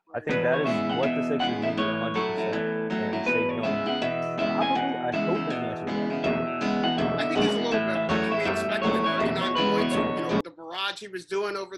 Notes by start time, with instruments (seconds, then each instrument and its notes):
0.29 clean electric guitar E2 B2 B4, steel-string acoustic guitar E2
0.53 clean electric guitar C#5
0.66 clean electric guitar E2 C#3 E5, steel-string acoustic guitar E3 G#3 B3 E4
0.89 clean electric guitar E2 C#3 F#5, steel-string acoustic guitar B3 E4
1.03 clean electric guitar E2 B2 E5, steel-string acoustic guitar B2
1.39 clean electric guitar E2 C#3 F#5, steel-string acoustic guitar E3 G#3 B3 E4
1.62 clean electric guitar E2 C#3 E5, steel-string acoustic guitar B3 E4
1.77 clean electric guitar A2 E3 C#5, steel-string acoustic guitar A2
2.14 clean electric guitar A2 F#3 A4, steel-string acoustic guitar E3 A3 C#4 E4
2.38 clean electric guitar A2 F#3, steel-string acoustic guitar C#4 E4
2.53 steel-string acoustic guitar E2, clean electric guitar A2 E3
2.90 clean electric guitar A2 F#3, steel-string acoustic guitar E3 A3 C#4 E4
3.12 clean electric guitar A2 F#3, steel-string acoustic guitar C#4 E4
3.26 clean electric guitar E2 B2 B4, steel-string acoustic guitar E2
3.49 clean electric guitar C#5
3.63 clean electric guitar E2 C#3 E5, steel-string acoustic guitar E3 G#3 B3 E4
3.86 clean electric guitar E2 C#3 F#5, steel-string acoustic guitar B3 E4
4.02 clean electric guitar E2 B2 E5, steel-string acoustic guitar B2
4.38 clean electric guitar E2 C#3 E5, steel-string acoustic guitar E3 G#3 B3 E4
4.61 clean electric guitar E2 C#3 G#5, steel-string acoustic guitar B3 E4
4.75 clean electric guitar E2 B2 F#5, steel-string acoustic guitar E2
5.12 clean electric guitar E2 C#3 E5, steel-string acoustic guitar E3 G#3 B3 E4
5.35 clean electric guitar E2 C#3, steel-string acoustic guitar B3 E4
5.49 clean electric guitar E2 B2, steel-string acoustic guitar B2
5.87 clean electric guitar E2 C#3, steel-string acoustic guitar E3 G#3 B3 E4
6.10 clean electric guitar E2 C#3, steel-string acoustic guitar B3 E4
6.24 upright bass E1, steel-string acoustic guitar E2, clean electric guitar E2 B2 E5
6.46 clean electric guitar E2 B2, muted upright bass stroke
6.61 upright bass G#1, clean electric guitar E2 C#3, steel-string acoustic guitar E3 G#3 B3 E4
6.83 upright bass C#2, clean electric guitar E2 B2 F#5, steel-string acoustic guitar B3 E4
6.97 upright bass E1, clean electric guitar E2 D3 E5, steel-string acoustic guitar B2
7.20 clean electric guitar E2 D3 E5, muted upright bass stroke
7.35 upright bass G#1, clean electric guitar E2 C#3 F#5, steel-string acoustic guitar E3 G#3 B3 E4
7.57 clean electric guitar E2 B2, steel-string acoustic guitar B3 E4, muted upright bass stroke
7.72 upright bass A1, steel-string acoustic guitar A2, clean electric guitar A2 E3 E5
7.94 upright bass C#2, clean electric guitar A2 E3 E5
8.08 upright bass E2, clean electric guitar A2 F#3 C#5, steel-string acoustic guitar E3 A3 C#4 E4
8.31 clean electric guitar A2 E3 E5, steel-string acoustic guitar C#4 E4, muted upright bass stroke
8.45 steel-string acoustic guitar E2, upright bass F#2, clean electric guitar A2 G3 E5
8.68 clean electric guitar A2 G3, muted upright bass stroke
8.82 upright bass F#1, clean electric guitar A2 F#3 C#5, steel-string acoustic guitar E3 A3 C#4 E4
9.04 clean electric guitar A2 E3 C#5, steel-string acoustic guitar C#4 E4, muted upright bass stroke
9.19 upright bass E1, steel-string acoustic guitar E2, clean electric guitar E2 B2 E5
9.41 clean electric guitar E2 B2 C#5, muted upright bass stroke
9.55 upright bass G#1, clean electric guitar E2 C#3 B4, steel-string acoustic guitar E3 G#3 B3 E4
9.78 upright bass C#2, clean electric guitar E2 B2 C#5, steel-string acoustic guitar B3 E4
9.91 upright bass E1, clean electric guitar E2 D3 C#5, steel-string acoustic guitar B2
10.16 clean electric guitar E2 D3, muted upright bass stroke
10.29 upright bass G#1, clean electric guitar E2 C#3, steel-string acoustic guitar E3 G#3 B3 E4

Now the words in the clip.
I think that is what the Sixers needed 100%. And Shake Milton probably, I hope, is the answer to that. I think he's a little bit. Can we expect like 39 points or you know the barrage he was doing over